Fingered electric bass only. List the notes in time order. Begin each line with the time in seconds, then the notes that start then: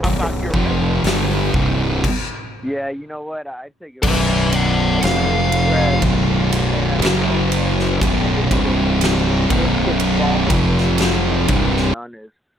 0.04 B0
0.54 F1
1.03 G1
1.55 C1
4.04 B0
5.03 F1
6.02 B0
7.03 F#1
8.01 B0
8.51 C1
9.50 B0
10.50 F1
11.49 C1